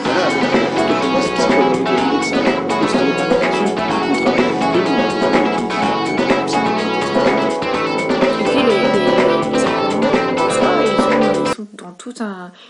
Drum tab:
CC |x---------------|----------------|----------------|----------------|
HH |xxx-o-x-x-x-x-x-|x-x-x-x-x-xx-xx-|xxx-o-x-x-x-x-x-|x-x-x-x-x-x-x-x-|
SH |x-xxx-xxx-xxx-xx|x-xxx-xxx-xxx-xx|x-xxx-xxx-xxx-xx|x-xxx-xxx-xxx-xx|
CP |----x-------x---|----x-------x---|----x-------x---|----x-------x---|
SD |---oo----o-oo---|---oo---oo-oo---|---oo----o-oo---|---oo------ooo--|
BD |o------o--o---o-|o------o-------o|o------o--o---o-|o------o--o----o|

CC |----------------|----------------|
HH |xxx-o-x-x-x-x-x-|x-x-x-x-x-xx-xx-|
SH |x-xxx-xxx-xxx-xx|x-xxx-xxx-xxx-xx|
CP |----x-------x---|----x-------x---|
SD |---oo----o-oo---|---oo---oo-oo---|
BD |o------o--o---o-|o------o-------o|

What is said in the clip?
voilà, donc euh, orthophoniste, psychologue, euh, médecin, ostéopathe, bien sûr. Mm, mm. On travaille avec eux, on en a besoin, les kinésithérapeutes, Mm, mm. les psychomotes, etc. etc. Mm, mm. Et puis les, les, les apprenants qu'on reçoit, ils, ont, ils sont dans tout un.